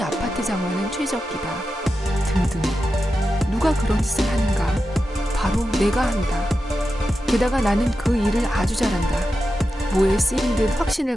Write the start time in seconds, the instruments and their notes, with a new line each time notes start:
Already playing: ambient pad C4 F4 A4 D5, riser
0.03 supersaw synth D4 A4 C5 F5 D6
0.12 fm electric piano F5, snare, closed hi-hat
0.31 supersaw synth D4 A4 C5 F5 D6
0.51 supersaw synth D4 A4 C5 F5 D6
0.70 supersaw synth D4 A4 C5 F5 D6
0.89 supersaw synth D4 A4 C5 F5 D6
1.09 supersaw synth D4 A4 C5 F5 D6
1.28 supersaw synth D4 A4 C5 F5 D6
1.47 supersaw synth D4 A4 C5 F5 D6
1.67 supersaw synth D4 A4 C5 F5 D6
1.86 808-style bass G1, supersaw synth G3 G4 F5, synth pluck A5, kick, closed hi-hat, crash
2.06 808-style bass G1, supersaw synth G3 G4 A#4 F5 A5, synth pluck A5, closed hi-hat
2.16 closed hi-hat
2.21 closed hi-hat
2.25 closed hi-hat
2.35 808-style bass G1, supersaw synth G3 G4 A#4 F5 A5, synth pluck A5
2.44 kick, closed hi-hat
2.48 closed hi-hat
2.51 closed hi-hat
2.63 808-style bass G1, supersaw synth G3 G4 A#4 F5 C6, synth pluck C6, snare, closed hi-hat
2.83 808-style bass G1, supersaw synth G3 G4 A#4 F5 A5, synth pluck A5, closed hi-hat
2.93 808-style bass G1, supersaw synth G3 G4 A#4 F5 A5, fm electric piano D5, synth pluck A5, closed hi-hat
2.98 closed hi-hat
3.02 fm electric piano D5, closed hi-hat
3.13 808-style bass G1, supersaw synth G3 G4 A#4 F5 G5, synth pluck G5
3.22 fm electric piano F5, open hi-hat
3.41 synth pluck A5, supersaw synth A5, kick, closed hi-hat
3.60 808-style bass G1, supersaw synth G3 G4 A#4 F5 A5, synth pluck A5, closed hi-hat
3.71 closed hi-hat
3.76 closed hi-hat
3.80 closed hi-hat
3.90 808-style bass G1, supersaw synth G3 G4 A#4 F5 A5, synth pluck A5
3.99 kick, closed hi-hat
4.03 closed hi-hat
4.06 closed hi-hat
4.18 808-style bass G1, supersaw synth G3 G4 A#4 F5 C6, fm electric piano D5, synth pluck C6, snare, closed hi-hat
4.38 808-style bass G1, supersaw synth G3 G4 A#4 F5 A5, fm electric piano D5, synth pluck A5, closed hi-hat
4.48 808-style bass G1, supersaw synth G3 G4 A#4 F5 A5, synth pluck A5, closed hi-hat
4.53 closed hi-hat
4.57 closed hi-hat
4.68 808-style bass G1, supersaw synth G3 G4 A#4 F5 G5, synth pluck G5
4.77 fm electric piano C5, kick, open hi-hat
4.96 808-style bass D1, supersaw synth D4 A4 C5 F5 D6, synth pluck D6, kick, closed hi-hat
5.15 808-style bass D1, supersaw synth D4 A4 C5 F5 D6, synth pluck D6, closed hi-hat
5.26 closed hi-hat
5.30 closed hi-hat
5.35 closed hi-hat
5.45 808-style bass D1, supersaw synth D4 A4 C5 F5 D6, synth pluck D6
5.54 kick, closed hi-hat
5.58 closed hi-hat
5.61 closed hi-hat
5.73 808-style bass D1, supersaw synth D4 A4 C5 F5 D6, synth pluck D6, snare, closed hi-hat
5.93 808-style bass D1, supersaw synth D4 A4 C5 F5 D6, synth pluck D6, closed hi-hat
6.03 808-style bass D1, supersaw synth D4 A4 C5 F5 D6, fm electric piano D5, synth pluck D6, closed hi-hat
6.08 closed hi-hat
6.12 fm electric piano D5, closed hi-hat
6.23 808-style bass D1, supersaw synth D4 A4 C5 F5 D6, synth pluck D6
6.31 fm electric piano F5, open hi-hat
6.51 808-style bass D1, supersaw synth D4 A4 C5 F5, synth pluck D6, kick, closed hi-hat
6.70 808-style bass D1, supersaw synth D4 A4 C5 F5 D6, fm electric piano D5, synth pluck D6, closed hi-hat
6.81 closed hi-hat
6.85 closed hi-hat
6.90 closed hi-hat
7.00 808-style bass D1, supersaw synth D4 A4 C5 F5 D6, synth pluck D6
7.09 kick, closed hi-hat
7.12 closed hi-hat
7.15 closed hi-hat
7.28 808-style bass D1, supersaw synth D4 A4 C5 F5 D6, synth pluck D6, snare, closed hi-hat
7.48 closed hi-hat
7.58 808-style bass D1, supersaw synth D4 A4 C5 F5 D6, synth pluck D6, closed hi-hat
7.63 closed hi-hat
7.67 closed hi-hat
7.77 fm electric piano D5
7.86 808-style bass D1, supersaw synth D4 A#4 C5 F5 G5, synth pluck G5, kick, open hi-hat
8.06 808-style bass D1, supersaw synth D4 A#4 C5 F5 A5, synth pluck A5, kick, closed hi-hat
8.25 808-style bass D1, supersaw synth D4 A#4 C5 F5 A5, synth pluck A5, closed hi-hat
8.35 closed hi-hat
8.40 closed hi-hat
8.44 closed hi-hat
8.55 808-style bass D1, supersaw synth D4 A#4 C5 F5 A5, synth pluck A5
8.64 kick, closed hi-hat
8.67 closed hi-hat
8.70 closed hi-hat
8.83 808-style bass D1, supersaw synth D4 A#4 C5 F5 C6, synth pluck C6, snare, closed hi-hat
9.02 808-style bass D1, supersaw synth D4 A#4 C5 F5 A5, synth pluck A5, closed hi-hat
9.13 808-style bass D1, supersaw synth D4 A#4 C5 F5 A5, fm electric piano D5, synth pluck A5, closed hi-hat
9.17 closed hi-hat
9.22 fm electric piano D5, closed hi-hat
9.32 808-style bass D1, supersaw synth D4 A#4 C5 F5 G5, synth pluck G5
9.41 fm electric piano F5, open hi-hat
9.60 808-style bass D1, supersaw synth D4 A#4 C5 F5 A5, synth pluck A5, kick, closed hi-hat
9.80 808-style bass D1, supersaw synth D4 A#4 C5 F5 A5, synth pluck A5, closed hi-hat
9.90 closed hi-hat
9.95 closed hi-hat
9.99 closed hi-hat
10.10 808-style bass D1, supersaw synth D4 A#4 C5 F5 A5, synth pluck A5
10.18 kick, closed hi-hat
10.22 closed hi-hat
10.25 closed hi-hat
10.38 808-style bass D1, supersaw synth D4 A#4 C5 F5 C6, fm electric piano D5, synth pluck C6, snare, closed hi-hat
10.57 808-style bass D1, supersaw synth D4 A#4 C5 F5 A5, fm electric piano D5, synth pluck A5, closed hi-hat
10.68 808-style bass D1, supersaw synth D4 A#4 C5 F5 A5, synth pluck A5, closed hi-hat
10.72 closed hi-hat
10.77 closed hi-hat
10.87 808-style bass D1, supersaw synth D4 A#4 C5 F5 G5, synth pluck G5